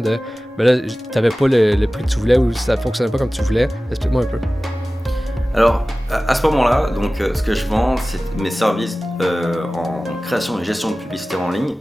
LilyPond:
<<
  \new Staff \with { instrumentName = "Grand piano" } { \time 4/4 \key bes \minor \tempo 4 = 144 <c' c''>8 <des' des''>4 <ees' ees''>8 <des' des''>8 <c' c''>4 <bes bes'>8 | <bes bes'>8 <des' des''>4 <f' f''>8 r8 <ees' ees''>4 <des' des''>8 | <c' c''>8 <des' des''>4 <ees' ees''>8 <des' des''>8 <ees' ees''>8 <des' des''>4 | <c' c''>8 <des' des''>4 <f' f''>8 r8 <ees' ees''>4 <des' des''>8 |
<c' c''>8 <des' des''>4 <ees' ees''>8 <des' des''>8 <c' c''>4 <bes bes'>8 | <bes bes'>8 <des' des''>4 <f' f''>8 r8 <ees' ees''>4 <des' des''>8 | <c' c''>8 <des' des''>4 <ees' ees''>8 <des' des''>8 <ees' ees''>8 <des' des''>4 | }
  \new Staff \with { instrumentName = "Harp" } { \time 4/4 \key bes \minor r1 | r1 | r1 | r1 |
r1 | <f bes des'>1~ | <f bes des'>1 | }
  \new Staff \with { instrumentName = "808-style bass" } { \clef bass \time 4/4 \key bes \minor r1 | bes,,8 f16 bes,,8. bes,,4~ bes,,16 bes,8~ bes,32 bes,,8~ bes,,32 | bes,,8. bes,16. bes,,16. bes,,4 f,4. | ees,,8 bes,,16 ees,,8. ees,,2~ ees,,8 |
ees,,4 ees,16 ees,,16 ees,,4 ees,,8. des,,8. | r1 | r1 | }
  \new DrumStaff \with { instrumentName = "Drums" } \drummode { \time 4/4 hh8. hh16 r8 hh8 hh32 hh32 hh32 hh8 r32 <hc hh sn>8 hho8 | <hh bd>8 hh16 bd16 r8 <hh bd>8 <hc sn>8 hh16 hh16 r16 hh16 hh8 | <hh bd>8. hh16 r8 <hh bd>8 hh8 bd8 <hc hh sn>8 hho8 | <hh bd>8 hh16 bd16 r8 <hh bd>8 <hc sn>8 hh16 hh16 r16 hh16 hh8 |
<hh bd>8. hh16 r8 <hh bd>8 hh32 hh32 hh32 hh32 bd8 <hc hh sn>8 hho8 | hh8 hh8 r8 hh8 <hc sn>8 hh16 hh16 r16 hh16 hh8 | hh8. hh16 r8 hh8 hh4 <hc hh sn>8 hho8 | }
>>